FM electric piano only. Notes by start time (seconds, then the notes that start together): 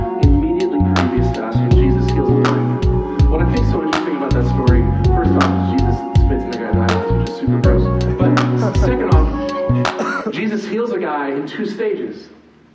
Already playing: G#3 A#3 C#4 F4 F5
1.70 G#3 C#4 D4 F#4
2.26 G#3 C#4 D4 F#4
4.66 G#3 A#3 C#4 F4
5.23 G#3 A#3 C#4 F4
7.63 G#3 C#4 D4 F#4
8.19 G#3 C#4 D4 F#4